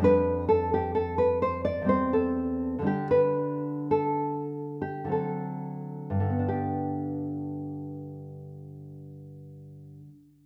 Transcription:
0.00 1.81 F2 medium
0.00 1.83 G3 medium
0.00 1.84 D4 medium
0.04 0.48 B4 loud
0.49 0.72 A4 loud
0.74 0.94 G4 loud
0.95 1.18 A4 loud
1.18 1.42 B4 loud
1.42 1.64 C5 loud
1.65 1.88 D5 loud
1.81 2.80 E2 medium
1.81 2.81 G3 medium
1.86 2.78 C4 medium
1.86 2.13 C5 loud
2.13 2.84 A4 loud
2.79 5.03 D3 medium
2.79 5.06 G3 medium
2.84 5.07 D4 medium
2.84 3.10 G4 loud
3.11 3.89 B4 loud
3.91 4.76 A4 medium
4.82 5.11 G4 medium
5.05 6.19 D3 medium
5.05 6.42 F#3 medium
5.09 6.39 C4 medium
5.09 6.44 A4 medium
6.10 9.99 G2 medium
6.20 10.09 D3 medium
6.29 10.18 B3 medium
6.39 10.28 D4 medium
6.48 10.37 G4 medium

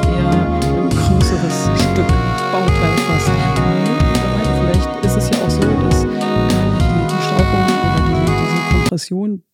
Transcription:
0.00 0.32 D#3 medium
0.00 0.32 G#3 medium
0.00 0.33 C#4 medium
0.00 0.33 F4 medium
0.00 0.62 F4 loud
0.00 1.19 G#4 medium
0.00 1.17 D#5 medium
0.00 1.17 F5 medium
0.00 1.19 C#6 medium
0.00 kick medium
0.00 closed hi-hat medium
0.18 0.29 C#2 medium
0.32 0.44 F2 medium
0.32 0.94 D#3 medium
0.32 0.94 G#3 medium
0.32 0.94 C#4 medium
0.32 0.94 F4 medium
0.32 closed hi-hat medium
0.47 0.58 D#2 loud
0.62 0.73 C#2 medium
0.62 snare medium
0.62 closed hi-hat medium
0.62 tambourine medium
0.91 1.03 D#2 medium
0.91 mid tom medium
0.91 open hi-hat medium
1.06 1.17 C#2 medium
1.06 floor tom medium
1.20 1.32 F#1 loud
1.20 2.03 C#3 medium
1.20 2.03 F#3 medium
1.20 2.03 A#3 medium
1.20 2.03 F#4 medium
1.20 3.54 A#4 medium
1.20 3.54 C#5 medium
1.20 5.88 F#5 medium
1.20 5.88 C#6 medium
1.20 kick loud
1.20 closed hi-hat medium
1.20 crash loud
1.50 1.82 D#4 medium
1.50 closed hi-hat medium
1.65 1.76 G#1 medium
1.79 2.02 F#1 medium
1.79 2.11 F4 loud
1.79 snare loud
1.79 closed hi-hat loud
1.79 tambourine medium
2.09 2.31 A#1 medium
2.09 2.70 F#4 loud
2.09 kick medium
2.09 closed hi-hat medium
2.38 closed hi-hat medium
2.68 2.90 G#1 medium
2.68 3.28 G#4 loud
2.68 kick loud
2.68 closed hi-hat medium
2.97 snare loud
2.97 closed hi-hat medium
2.97 tambourine medium
3.12 3.23 F#1 medium
3.26 3.38 G#1 medium
3.26 3.47 C#3 medium
3.26 3.47 F#3 medium
3.26 3.47 A#3 medium
3.26 3.58 F#4 loud
3.26 3.48 F#4 medium
3.26 closed hi-hat medium
3.42 3.53 A#1 medium
3.56 3.67 B1 loud
3.56 4.38 D#3 medium
3.56 4.38 B3 medium
3.56 4.38 C#4 medium
3.56 5.33 D#4 loud
3.56 4.38 F#4 medium
3.56 5.89 B4 medium
3.56 7.93 D#5 medium
3.56 closed hi-hat loud
3.86 closed hi-hat medium
4.00 4.11 A#1 medium
4.00 kick loud
4.15 4.37 B1 loud
4.15 snare loud
4.15 closed hi-hat loud
4.15 tambourine medium
4.44 4.67 C#2 medium
4.44 closed hi-hat medium
4.74 kick medium
4.74 closed hi-hat medium
5.03 5.26 B1 medium
5.03 closed hi-hat medium
5.33 snare loud
5.33 closed hi-hat medium
5.33 tambourine medium
5.48 5.59 D#2 medium
5.61 5.73 F1 medium
5.61 5.82 D#3 medium
5.61 5.82 B3 medium
5.61 5.83 C#4 medium
5.61 5.83 F#4 medium
5.61 closed hi-hat medium
5.77 5.88 F#1 medium
5.91 6.03 G#1 loud
5.91 6.73 D#3 medium
5.91 6.73 G#3 medium
5.91 6.73 B3 medium
5.91 6.74 F#4 loud
5.91 8.89 G#4 medium
5.91 8.89 F#5 medium
5.91 8.89 B5 medium
5.91 kick loud
5.91 closed hi-hat medium
6.21 6.76 D#4 medium
6.21 closed hi-hat medium
6.36 6.47 A#1 medium
6.50 6.73 G#1 medium
6.50 snare loud
6.50 closed hi-hat loud
6.50 tambourine medium
6.80 7.02 A#1 medium
6.80 7.12 F4 medium
6.80 kick medium
6.80 closed hi-hat medium
7.09 7.39 F#4 loud
7.09 closed hi-hat medium
7.39 7.61 G#1 medium
7.39 8.15 F#4 loud
7.39 kick medium
7.39 closed hi-hat medium
7.68 snare loud
7.68 closed hi-hat loud
7.68 tambourine medium
7.83 7.94 F#1 medium
7.97 8.08 G#1 medium
7.97 8.89 E3 medium
7.97 8.89 G#3 medium
7.97 8.89 B3 medium
7.97 8.89 F#4 medium
7.97 8.89 E5 medium
7.97 kick loud
7.97 closed hi-hat medium
8.13 8.24 F#1 medium
8.13 8.29 E4 medium
8.27 8.38 G#1 loud
8.27 8.89 G#4 loud
8.27 closed hi-hat medium
8.56 closed hi-hat medium
8.71 8.82 A#1 medium
8.71 kick loud
8.86 snare loud
8.86 closed hi-hat loud
8.86 tambourine medium

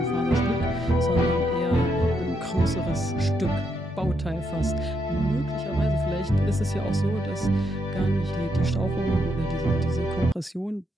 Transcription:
0.00 0.59 E2 medium
0.00 0.78 B2 medium
0.00 0.97 B3 medium
0.00 1.76 B4 soft
0.00 0.74 F5 soft
0.00 1.69 G5 medium
0.00 0.60 G5 medium
0.04 0.35 B3 medium
0.04 0.40 G4 medium
0.04 0.62 G4 medium
0.22 1.35 D5 medium
0.32 0.40 E1 medium
0.32 0.40 E2 medium
0.32 0.62 G3 medium
0.32 0.59 B3 medium
0.32 0.59 G4 medium
0.41 1.16 G4 medium
0.60 0.69 E1 medium
0.60 0.68 E2 medium
0.60 1.72 E2 medium
0.60 1.17 A3 medium
0.60 0.69 B3 medium
0.60 0.89 E4 medium
0.60 0.69 D5 medium
0.60 0.89 E5 medium
0.80 1.76 B2 medium
0.89 0.97 E1 medium
0.89 0.97 E2 medium
0.89 0.98 B3 medium
0.89 0.97 B4 medium
0.89 1.74 B4 loud
0.89 1.74 B5 medium
0.98 1.76 B3 medium
1.16 1.25 E1 medium
1.16 1.24 E2 medium
1.16 1.47 G3 medium
1.16 1.44 B3 medium
1.16 1.43 G4 medium
1.36 1.76 D5 medium
1.45 1.75 B3 medium
1.55 1.76 G4 soft
1.72 1.81 E1 medium
1.72 1.80 E2 medium
1.72 2.90 E2 medium
1.72 2.10 C#4 medium
1.72 2.01 C#4 medium
1.72 2.00 E4 medium
1.72 2.12 A4 loud
1.72 2.86 E5 medium
1.72 2.12 A5 medium
1.92 2.90 E3 soft
2.01 2.09 E1 soft
2.01 2.09 E2 soft
2.01 2.11 C#4 soft
2.01 2.10 C#5 soft
2.11 2.90 C#4 soft
2.11 2.31 F#4 medium
2.11 2.30 F#5 medium
2.31 2.91 A3 medium
2.31 2.67 E4 soft
2.31 2.50 G4 medium
2.31 2.49 G5 medium
2.50 2.67 A4 medium
2.50 2.90 C#5 soft
2.50 2.68 A5 medium
2.58 2.67 E1 medium
2.58 2.66 E2 medium
2.58 2.86 C#4 soft
2.58 2.85 E4 soft
2.68 2.90 E4 soft
2.68 2.77 A4 medium
2.68 2.88 A5 soft
2.86 2.96 G1 soft
2.86 2.94 G2 soft
2.86 4.05 G2 soft
2.86 3.75 B3 soft
2.86 2.96 D4 soft
2.86 3.44 G4 medium
2.86 2.94 B4 soft
2.86 3.40 D5 soft
2.86 3.45 G5 soft
3.07 4.02 D3 soft
3.15 3.25 G1 soft
3.15 3.23 G2 soft
3.15 3.25 D4 soft
3.15 3.24 G4 soft
3.26 4.05 B3 soft
3.44 3.54 G1 soft
3.44 3.52 G2 medium
3.44 3.72 D4 soft
3.44 3.82 D4 soft
3.44 3.73 D4 soft
3.44 3.72 E5 medium
3.64 6.85 D5 soft
3.74 4.03 D5 soft
3.84 5.16 D4 soft
4.03 4.51 D2 soft
4.03 6.32 D3 soft
4.03 4.84 D3 soft
4.21 4.97 A3 soft
4.31 4.88 F4 soft
4.31 4.86 A4 soft
4.31 4.87 E5 soft
4.40 4.78 F4 soft
4.59 5.07 D2 soft
4.59 5.73 E5 soft
4.79 5.53 F4 soft
4.87 5.43 F4 soft
4.87 5.43 A4 soft
4.87 5.44 E5 soft
4.98 5.35 A3 soft
5.16 5.64 D2 soft
5.16 9.07 D4 soft
5.36 6.10 A3 soft
5.45 6.00 F4 soft
5.45 6.00 A4 soft
5.45 6.01 E5 soft
5.55 5.91 F4 soft
5.72 6.20 D2 medium
5.72 6.21 D2 soft
5.72 6.32 E5 soft
5.93 6.32 F4 soft
6.01 6.29 F4 soft
6.01 6.29 A4 soft
6.01 6.30 E5 soft
6.11 6.32 A3 soft
6.29 6.77 G1 soft
6.29 6.76 G2 medium
6.29 7.10 G2 soft
6.29 8.57 G2 soft
6.29 6.58 G4 soft
6.29 6.56 B4 soft
6.29 6.59 D5 soft
6.49 7.23 B3 soft
6.58 7.14 G4 soft
6.58 7.13 B4 soft
6.58 7.13 D5 soft
6.67 7.03 G4 soft
6.86 7.33 G1 soft
6.86 7.33 G2 medium
6.86 7.97 D5 soft
7.05 7.79 G4 soft
7.14 7.69 G4 soft
7.14 7.69 B4 soft
7.14 7.69 D5 soft
7.24 7.60 B3 soft
7.42 7.90 G1 medium
7.42 7.90 G2 medium
7.42 8.57 D3 soft
7.61 8.35 B3 soft
7.70 8.26 G4 soft
7.70 8.26 B4 soft
7.70 8.26 D5 soft
7.80 8.16 G4 soft
7.98 8.46 G1 medium
7.98 8.45 G2 medium
7.98 9.09 D5 soft
8.17 8.91 G4 soft
8.27 8.54 G4 soft
8.27 8.55 B4 soft
8.27 8.54 D5 soft
8.36 8.71 B3 soft
8.54 9.01 E1 medium
8.54 9.01 E2 medium
8.54 10.32 E2 medium
8.73 9.47 B3 soft
8.83 9.38 G4 medium
8.83 9.37 B4 soft
8.83 9.36 D5 soft
8.92 9.28 G4 soft
9.10 9.57 E1 medium
9.10 9.57 E2 medium
9.10 10.22 D5 soft
9.29 10.03 G4 soft
9.37 9.94 G4 soft
9.37 9.93 B4 medium
9.37 9.93 D5 medium
9.48 9.84 B3 soft
9.66 10.13 E1 medium
9.66 10.13 E2 medium
9.66 10.32 B2 soft
9.85 10.32 B3 soft
9.94 10.32 G4 soft
9.94 10.32 B4 soft
9.94 10.32 D5 medium
10.04 10.32 G4 soft
10.22 10.32 E1 medium
10.22 10.32 E2 medium
10.22 10.32 D5 soft

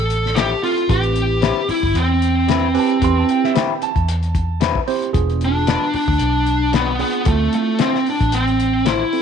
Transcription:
0.00 0.53 A1 medium
0.00 0.38 A4 loud
0.10 closed hi-hat medium
0.26 snare soft
0.35 0.53 F3 medium
0.35 0.53 C4 medium
0.35 0.53 E4 medium
0.35 0.63 G4 loud
0.35 0.54 A4 medium
0.35 snare loud
0.35 closed hi-hat medium
0.63 0.85 C4 medium
0.63 0.86 E4 medium
0.63 0.88 F4 medium
0.63 0.86 F4 medium
0.63 0.86 A4 medium
0.63 open hi-hat medium
0.78 closed hi-hat soft
0.89 1.51 A1 medium
0.89 1.78 C4 medium
0.89 1.78 E4 medium
0.89 1.70 G4 loud
0.89 1.78 G4 medium
0.89 1.78 B4 medium
0.89 kick loud
0.89 closed hi-hat medium
1.03 closed hi-hat soft
1.16 closed hi-hat medium
1.42 1.59 G3 medium
1.42 1.59 C4 medium
1.42 1.60 E4 medium
1.42 1.60 B4 medium
1.42 snare loud
1.42 closed hi-hat medium
1.69 1.97 E4 medium
1.69 muted fingered electric bass stroke soft
1.69 open hi-hat medium
1.83 1.93 G1 medium
1.83 kick medium
1.94 2.76 E2 medium
1.94 3.51 C4 medium
1.94 closed hi-hat medium
2.22 closed hi-hat medium
2.48 2.65 G3 medium
2.48 2.66 C4 medium
2.48 2.66 E4 medium
2.48 2.66 B4 medium
2.48 snare loud
2.48 closed hi-hat medium
2.74 2.97 C4 medium
2.74 2.97 E4 medium
2.74 2.97 G4 medium
2.74 2.97 B4 medium
2.74 2.77 G#5 medium
2.74 open hi-hat medium
2.78 3.03 A5 medium
2.90 closed hi-hat soft
3.01 3.22 E2 loud
3.01 3.90 C4 medium
3.01 3.90 E4 medium
3.01 3.90 G4 medium
3.01 3.90 B4 medium
3.01 3.16 C6 medium
3.01 kick loud
3.01 closed hi-hat medium
3.19 3.29 A5 medium
3.29 3.43 G5 medium
3.29 closed hi-hat medium
3.44 3.55 E5 medium
3.44 snare soft
3.54 3.71 G3 medium
3.54 3.71 C4 medium
3.54 3.72 E4 medium
3.54 3.72 B4 medium
3.54 3.82 G5 medium
3.54 snare loud
3.54 closed hi-hat medium
3.82 4.85 A5 loud
3.82 closed hi-hat medium
3.96 4.78 E2 medium
3.96 kick medium
3.96 closed hi-hat soft
4.08 closed hi-hat medium
4.23 closed hi-hat soft
4.35 kick medium
4.35 closed hi-hat medium
4.61 4.78 G3 medium
4.61 4.78 C4 medium
4.61 4.78 E4 medium
4.61 4.79 B4 medium
4.61 snare medium
4.61 closed hi-hat medium
4.75 kick medium
4.88 5.10 C4 medium
4.88 5.10 E4 medium
4.88 5.10 G4 medium
4.88 5.10 C5 medium
4.88 open hi-hat medium
5.02 closed hi-hat soft
5.13 5.75 E1 medium
5.13 6.02 B3 medium
5.13 6.02 D4 medium
5.13 6.02 F4 medium
5.13 6.02 G#4 medium
5.13 kick loud
5.13 closed hi-hat medium
5.29 closed hi-hat soft
5.41 5.94 D4 medium
5.41 closed hi-hat medium
5.67 5.84 G#3 medium
5.67 5.84 D4 medium
5.67 5.85 F4 medium
5.67 5.85 B4 medium
5.67 snare loud
5.67 closed hi-hat medium
5.94 6.70 D4 medium
5.94 muted fingered electric bass stroke soft
5.94 open hi-hat medium
6.08 6.17 D2 medium
6.08 kick medium
6.19 7.02 B1 medium
6.19 closed hi-hat medium
6.46 closed hi-hat medium
6.73 6.90 G#3 medium
6.73 7.00 B3 medium
6.73 6.90 D4 medium
6.73 6.90 F4 medium
6.73 6.91 B4 medium
6.73 snare medium
6.73 closed hi-hat medium
6.99 7.22 B3 medium
6.99 7.27 B3 medium
6.99 7.22 D4 medium
6.99 7.22 F4 medium
6.99 7.22 G#4 medium
6.99 open hi-hat medium
7.13 closed hi-hat soft
7.25 7.47 D2 loud
7.25 7.54 A3 medium
7.25 8.14 C4 medium
7.25 8.14 E4 medium
7.25 8.14 F4 medium
7.25 8.14 A4 medium
7.25 kick loud
7.25 closed hi-hat medium
7.53 7.81 A3 medium
7.53 closed hi-hat medium
7.79 7.96 A3 medium
7.79 8.06 C4 medium
7.79 7.96 E4 medium
7.79 7.97 F4 medium
7.79 7.97 C5 medium
7.79 snare loud
7.79 closed hi-hat medium
7.95 snare soft
8.06 8.33 D4 medium
8.06 open hi-hat medium
8.21 9.02 A1 medium
8.21 kick medium
8.21 closed hi-hat soft
8.32 8.88 C4 medium
8.32 closed hi-hat medium
8.47 closed hi-hat soft
8.60 closed hi-hat medium
8.85 9.02 A3 medium
8.85 9.03 E4 medium
8.85 9.22 E4 medium
8.85 9.03 F4 medium
8.85 9.03 C5 medium
8.85 snare loud
8.85 closed hi-hat medium
9.13 9.22 C4 medium
9.13 9.22 E4 medium
9.13 9.22 F4 medium
9.13 9.22 A4 medium
9.13 open hi-hat medium

